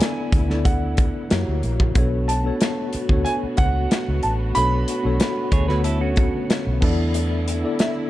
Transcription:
Already playing: string section D3 A3 B3 E4, tine electric piano B3 D4 E4 A4 D5, grand piano G#5
0.00 snare, closed hi-hat
0.32 fingered electric bass D2, kick, closed hi-hat
0.48 tine electric piano B3 D4 E4 A4, snare
0.52 tine electric piano D5
0.65 grand piano F#5, kick, closed hi-hat
0.97 kick, closed hi-hat
1.29 fingered electric bass F#2, string section E3 F#3 G3 A#3, tine electric piano A#3 E4 F#4 G4 C#5, snare, closed hi-hat
1.48 fingered electric bass D2
1.63 fingered electric bass A#1, closed hi-hat
1.80 kick
1.95 fingered electric bass B1, string section B2 A3 B3 F#4, tine electric piano B3 D4 F#4 A4 C#5, kick, closed hi-hat
2.28 grand piano A5, closed hi-hat
2.43 tine electric piano B3 D4 F#4 A4 C#5
2.61 snare, closed hi-hat
2.93 muted fingered electric bass stroke, closed hi-hat
3.09 fingered electric bass D2, tine electric piano B3 D4 F#4 A4, kick
3.13 tine electric piano C#5
3.25 grand piano G#5, closed hi-hat
3.43 muted fingered electric bass stroke
3.57 fingered electric bass C#2, grand piano F#5, kick, closed hi-hat
3.91 snare, closed hi-hat
4.08 fingered electric bass C#2
4.23 fingered electric bass A1, grand piano A5, closed hi-hat
4.54 fingered electric bass B1, tine electric piano B3 D4 F#4 A4, grand piano B5, closed hi-hat
4.58 tine electric piano C#5
4.88 closed hi-hat
5.03 fingered electric bass B1, tine electric piano B3 D4 F#4 A4 C#5
5.20 snare, closed hi-hat
5.52 fingered electric bass D2, clean electric guitar G#4 C#5, kick, closed hi-hat
5.68 tine electric piano D3 B3 F#4 A4 C#5, clean electric guitar F#4 B4, snare
5.84 clean electric guitar E4 A4, closed hi-hat
6.01 clean electric guitar C#4 F#4
6.16 kick, closed hi-hat
6.50 snare, closed hi-hat
6.67 fingered electric bass B1
6.81 fingered electric bass E2, string section D3 E4, tine electric piano B3 D4 E4 A4 D5, kick, crash
7.14 closed hi-hat
7.48 closed hi-hat
7.62 tine electric piano B3 D4 E4 A4 D5
7.79 grand piano E5, snare, closed hi-hat

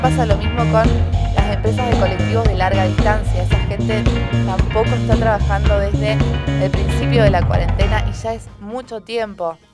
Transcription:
0.03 picked electric bass D#3, clean electric guitar G3 C#4 F4 A#4, open hi-hat
0.18 muted clean electric guitar stroke
0.30 picked electric bass D#2, muted clean electric guitar stroke, kick, closed hi-hat
0.44 picked electric bass D#2, clean electric guitar G3 C#4 F4 A#4
0.57 picked electric bass D#3, clean electric guitar G3 C#4 F4 A#4, open hi-hat
0.72 muted clean electric guitar stroke
0.84 picked electric bass F1, muted clean electric guitar stroke, kick, snare, closed hi-hat
0.98 muted clean electric guitar stroke
1.12 picked electric bass G1, open hi-hat
1.25 muted clean electric guitar stroke
1.37 picked electric bass G#1, clean electric guitar F#3 B3 D#4 A#4, kick, closed hi-hat
1.54 muted clean electric guitar stroke
1.64 picked electric bass G#2, muted clean electric guitar stroke, open hi-hat
1.78 picked electric bass G#2, clean electric guitar F#3 B3 D#4 A#4
1.92 picked electric bass G#1, kick, snare, closed hi-hat
2.06 clean electric guitar F#3 B3 D#4 A#4
2.18 picked electric bass G#2, clean electric guitar F#3 B3 D#4 A#4, open hi-hat
2.33 muted clean electric guitar stroke
2.45 picked electric bass G#1, muted clean electric guitar stroke, kick, closed hi-hat
2.60 picked electric bass G#1, clean electric guitar F#3 B3 D#4 A#4
2.72 picked electric bass G#2, clean electric guitar F#3 B3 D#4 A#4, open hi-hat
2.87 muted clean electric guitar stroke
2.98 picked electric bass F#1, muted clean electric guitar stroke, kick, snare, closed hi-hat
3.13 muted clean electric guitar stroke
3.26 picked electric bass G#1, open hi-hat
3.40 muted clean electric guitar stroke
3.51 picked electric bass A#1, clean electric guitar G#3 C#4 F4 A#4, kick, closed hi-hat
3.65 muted clean electric guitar stroke
3.77 picked electric bass A#2, muted clean electric guitar stroke, open hi-hat
3.90 picked electric bass A#2, clean electric guitar G#3 C#4 F4 A#4
4.02 muted clean electric guitar stroke, kick
4.07 picked electric bass A#1, snare, closed hi-hat
4.16 clean electric guitar G#3 C#4 F4 A#4
4.30 picked electric bass A#2, clean electric guitar G#3 C#4 F4 A#4, open hi-hat
4.43 muted clean electric guitar stroke
4.48 snare
4.57 picked electric bass A#1, muted clean electric guitar stroke, kick, closed hi-hat
4.71 picked electric bass A#1, clean electric guitar G#3 C#4 F4 A#4
4.83 picked electric bass A#2, clean electric guitar G#3 C#4 F4 A#4, open hi-hat
4.98 muted clean electric guitar stroke
5.11 picked electric bass B1, muted clean electric guitar stroke, kick, snare, closed hi-hat
5.26 muted clean electric guitar stroke
5.40 picked electric bass C#2, open hi-hat
5.53 muted clean electric guitar stroke
5.64 clean electric guitar G#3 C#4 F#4 B4, kick, closed hi-hat
5.80 muted clean electric guitar stroke
5.93 picked electric bass C#3, muted clean electric guitar stroke, open hi-hat
6.08 picked electric bass C#3, clean electric guitar G#3 C#4 F#4 B4
6.20 picked electric bass C#2, kick, snare, closed hi-hat
6.34 clean electric guitar G#3 C#4 F#4 B4
6.47 picked electric bass C#3, clean electric guitar G#3 C#4 F#4 B4, open hi-hat
6.62 muted clean electric guitar stroke
6.74 picked electric bass C#2, muted clean electric guitar stroke, kick, snare
6.88 picked electric bass C#2, clean electric guitar G#3 C#4 F#4 B4, snare
7.01 picked electric bass C#3, clean electric guitar G#3 C#4 F#4 B4
7.15 muted clean electric guitar stroke, high tom
7.27 picked electric bass F1, muted clean electric guitar stroke, kick, mid tom
7.42 muted clean electric guitar stroke, mid tom
7.54 picked electric bass F#1, floor tom
7.68 muted clean electric guitar stroke, floor tom
7.81 picked electric bass G#1, clean electric guitar F#3 B3 D#4 A#4, kick, crash

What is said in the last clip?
pasa lo mismo con las empresas de colectivos de larga distancia. Esa gente tampoco está trabajando desde el principio de la cuarentena y ya es mucho tiempo,